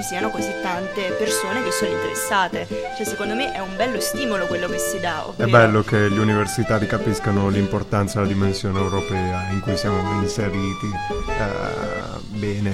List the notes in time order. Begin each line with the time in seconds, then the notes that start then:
0.03 G5
0.21 E4 A4 C5
0.38 E4 A4 C5
0.75 D5
0.92 C5
1.09 E4 A4 C5 D5
1.26 E4 A4 C5
1.63 E4 A4 C5
1.81 E4 A4 C5
2.52 E4 A4 C5
2.70 E4 A4 C5
2.84 F#5
2.89 G5
3.06 F4 A4 D5
3.24 F4 A4 D5
3.60 D5
3.77 C5
3.96 F4 A4 D5
4.13 F4 A4 D5
4.50 F4 A4 D5
4.68 F4 A4 D5
5.39 F4 A4 D5
5.57 F4 A4 D5
5.88 C#6
5.93 G4 B4 D5 D6
6.10 G4 B4 D5
6.29 A5
6.47 G5
6.64 E5
6.82 G4 B4 D5
6.99 G4 A4 B4 D5
7.18 G4
7.35 G4 B4 D5
7.53 G4 B4 D5
8.07 E5
8.25 G4 B4 D5
8.42 G4 B4 E5
8.74 C#6
8.78 G#4 B4 E5 D6
8.96 G#4 B4 E5
9.14 G#5
9.32 G#5
9.49 E5
9.67 G#4 B4 D5 E5
9.85 G#4 B4 E5
10.03 E4 G#4
10.21 G#4 B4 E5
10.39 G#4 B4 E5
10.52 C#6
10.57 D6
10.93 G#5
11.10 G#4 B4 D5 D6
11.28 G#4 A4 B4 E5 A5
11.46 B4
11.64 A4
11.81 A4 C5 E5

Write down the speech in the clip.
siano così tante persone che sono interessate, cioè secondo me è un bello stimolo quello che si dà. È ovvero- bello che gli universitari capiscano l'importanza della dimensione europea in cui siamo inseriti, eh, bene